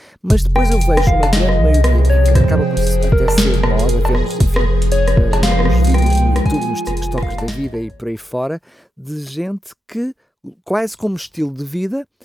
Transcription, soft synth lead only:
0.56 G5
1.07 F5
1.33 D#5
2.10 C#5
2.36 C5
3.12 A#4
4.92 C#5
5.43 F5
5.95 G5
6.46 G#5
7.23 F5
7.48 D#5
7.74 C#5

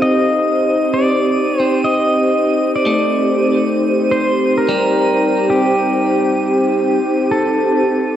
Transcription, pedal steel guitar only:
0.02 D#5
0.94 D5
1.61 C5
1.84 D#5
2.75 D5
4.11 C5
4.58 A#4
5.50 G4
7.31 A4

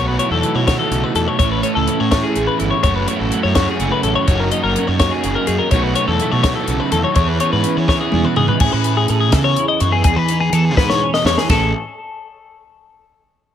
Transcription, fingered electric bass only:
Already playing: B1
0.30 E2
0.55 B2
0.91 B1
1.15 E2
1.39 A1
1.76 C#2
2.00 A2
2.36 A1
2.60 G1
2.83 F#1
3.20 A1
3.44 F#2
3.79 F#1
4.03 A1
4.28 F#1
4.63 F#1
4.88 F#2
5.24 F#1
5.48 F#2
5.72 B1
6.07 E2
6.32 B2
6.67 B1
6.92 E2
7.16 E2
7.52 G#2
7.77 E3
8.13 E2
8.37 G#2
8.60 A2
8.73 A2
9.10 A2
9.33 C#3
9.81 F#2
10.05 E2
10.16 E3
10.52 E3
10.77 G#2
11.24 E2
11.49 A1

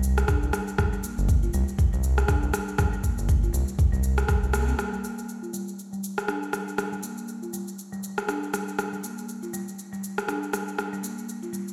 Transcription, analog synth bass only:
Already playing: C2
0.43 C2
0.78 C2
1.18 G1
1.54 C2
1.93 C2
2.43 C2
2.79 C2
3.18 G1
3.54 C2
3.93 C2
4.43 C2

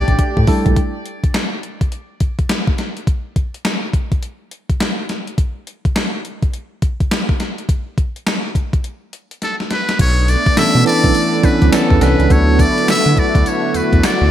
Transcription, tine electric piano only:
0.47 G3 A3 D4 E4 A4
10.56 E3 B3 C#4 D4 A4
10.85 E3 B3 D4 E4 A4
11.43 E3 B3 C#4 D4 B4
11.72 E3 B3 C#4 D4 A4
12.01 E3 B3 C#4 D4 A4
12.30 F#3 B3 D4 E4 A4

